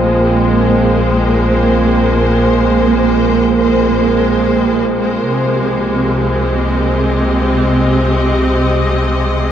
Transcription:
Already playing: A#1 A#2 F3 G#3 A#3 C4 F4 C5 D#5
5.23 C2 C3
5.43 G4
5.93 C4
6.30 D#5

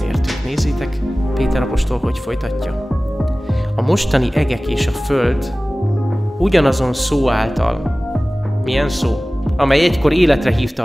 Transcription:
Already playing: G#3 C4 D#4 F4 G#4
0.00 G#1
0.14 kick
0.29 clap, closed hi-hat
0.58 G#1 G#3 C4 D#4 F4, kick, closed hi-hat
1.01 G#3 C4 D#4 F4
1.16 G#1 G#3 C4 D#4 G4
1.74 G#1
2.03 C5, kick, closed hi-hat
2.32 G#1 C5, closed hi-hat
2.47 G#3 C4 D#4 G4
2.61 D#5, clap, closed hi-hat
2.91 G#1 C#5, kick, closed hi-hat
3.05 G#3 C4 D#4 G#4
3.20 D#5, kick, closed hi-hat
3.49 G#2 C5, kick, closed hi-hat
3.63 closed hi-hat
3.78 G#3 C4 D#4 G4, clap, closed hi-hat
4.07 G#1, closed hi-hat
4.36 G#3 C4 C#4 F4 G#4, kick, closed hi-hat
4.65 G#1 G#4, closed hi-hat
4.80 kick
4.94 G#4, clap, closed hi-hat
5.09 G#3 C4 C#4 F4
5.24 G#1, kick, closed hi-hat
5.53 G4, closed hi-hat
5.67 G#3 C4 C#4 F4
5.82 G#2, closed hi-hat
5.96 G#4, closed hi-hat
6.11 clap, closed hi-hat
6.40 G#1 G#3 C4 D#4 G4, closed hi-hat
6.69 C5, kick, closed hi-hat
6.98 G#1 C5, closed hi-hat
7.13 G#3 C4 D#4 F4
7.27 D#5, clap, closed hi-hat
7.57 G#1, kick, closed hi-hat
7.71 G#3 C4 D#4 A#4
7.86 F5, kick, closed hi-hat
8.15 G#2 D#5, kick, closed hi-hat
8.29 closed hi-hat
8.44 G#3 C4 D#4 G4, clap, closed hi-hat
8.73 G#1 G#3 C4 D#4 F4 C5, closed hi-hat
9.02 C5, kick, closed hi-hat
9.31 G#1, closed hi-hat
9.46 kick
9.60 clap, closed hi-hat
9.75 G#3 C4 D#4 F4
9.90 G#1, kick, closed hi-hat
10.19 closed hi-hat
10.33 G#3 C4 D#4 F4
10.48 G#2, kick, closed hi-hat
10.63 closed hi-hat

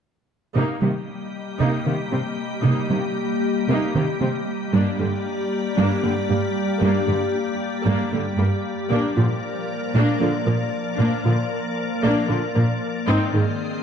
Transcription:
0.55 C3 G3 A#3 D#4 G4 D#5
0.81 C3 D#3 G3 A#3
1.60 C3 A#3 D#4
1.86 C3 D#3 A#3
2.11 C3 G3 A#3 C4
2.64 C3 A#3 D#4
2.90 C3 D#3 G3 A#3
3.68 C3 A#3 D#4
3.95 C3 D#3 A#3
4.21 C3 G3 A#3 C4
4.73 G2 G3 A#3 D4 G4 D5
4.99 G2 D3 G3 D4
5.77 G2 G3 A#3 D4
6.03 G2 D3 G3 A#3
6.30 G2 G3 A#3 G4
6.82 G2 G3 A#3 D4
7.08 G2 D3 G3 D4
7.86 G2 G3 A#3 D4
8.12 G2 D3 G3 A#3
8.38 G2 G3 A#3 G4
8.90 A#2 F3 A#3 D4 A#4 D5
9.16 A#2 D3 F3 F4
9.95 A#2 A#3 D4
10.21 A#2 D3 F3 D4
10.47 A#2 F3 A#3 A#4
10.99 A#2 A#3 D4
11.25 A#2 D3 F3 F4
12.03 A#2 A#3 D4
12.29 A#2 D3 F3 D4
12.55 A#2 F3 A#3 A#4
13.07 G#2 D#3 G#3 C4 D#4 G#4 D#5
13.34 G#2 D#3 G#3 D#4

